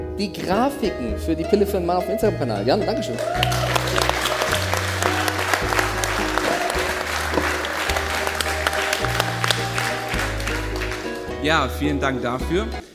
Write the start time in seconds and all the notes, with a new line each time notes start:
Already playing: D#2 D#4 F#4 G#4 A#4 B4 F#5
0.51 C#2 D#4 F#4 G#4 B4 C#5
0.84 D#2 D#4 F#4 G#4 B4 D#5
1.08 D#2 D#4 G#4 A#4 D#5
1.41 D#4 G#4 A#4 D#5 F#5
1.66 D#4 G#4 A#4 D#5
1.88 E5
2.00 D#4 G#4 D#5 E5
2.21 A#1 D#4 G#4 A#4 D#5
2.25 G#4 D#5
2.55 A#4 F#5
2.80 D#4 G#4 A#4 D#5 E5
3.11 D#4 F#4 G#4 D#5
3.35 B1 D#4 F#4 A#4 B4 C#5
3.39 F#4
3.66 D#4 F#4 A#4 B4
3.91 D#4 F#4 A#4 B4
3.95 F#4 C#5
4.22 D#4 F#4 A#4
4.26 F#4 D#5
4.46 F#2 D#4 F#4 A#4 B4
5.03 D#4 F#4 A#4 B4
5.07 D#4
5.36 D#4 F#4 A#4 D#5
5.61 G#1 D#4 F#4 G#4 B4
5.83 C#5
5.92 D#4 E4 F#4 B4 C#5
6.18 D#4 F#4 G#4 B4
6.48 D#4 F#4 B4
6.74 D#2 D#4 F#4 G#4 B4 D#5
7.31 D#4 F#4 G#4 B4 C#5
7.62 D#4 F#4 B4
7.87 D#2 D#4 G4 A#4 D#5
7.91 G4
8.19 D#4 G4 D#5
8.44 D#4 G4 A#4 D#5
8.75 D#4 G4 D#5
8.99 A#1 D#4 G4 A#4 D#5
9.04 C#5
9.57 A#3 D#4 G4 A#4 C#5 D#5
9.89 B3 D#4 G4 D#5
10.13 G#1 G#3 D#4 F#4 G#4 B4
10.19 F#4 C#5
10.46 G#3 D#4 F#4 B4
10.71 D#4 F#4 G#4 B4
11.02 A#3 D#4 E4 F#4 B4 C#5
11.26 D#2 B3 D#4 F#4 G#4 B4
11.31 D#5
11.83 D#4 F#4 G#4 B4
12.14 D#4 F#4 B4
12.39 C#2 C#4 E4 G#4 B4 F#5
12.72 C#4 E4 G#4 B4 E5